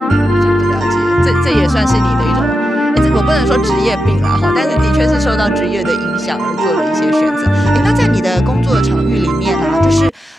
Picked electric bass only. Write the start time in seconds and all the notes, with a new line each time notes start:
0.11 G1
1.18 F1
1.54 D2
1.90 A#1
2.97 C2
4.05 G1
4.77 C2
5.48 G1
6.93 D2
7.46 G2
7.64 G1
7.83 A#1
8.01 A1
8.37 C2
8.54 A#1
8.72 C2
9.80 G1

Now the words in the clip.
嗯，我了解，这这也算是你的一种，哎，这我不能说职业病啦，哈，但是的确是受到职业的影响而做了一些选择。哎，那在你的工作场域里面呢，就是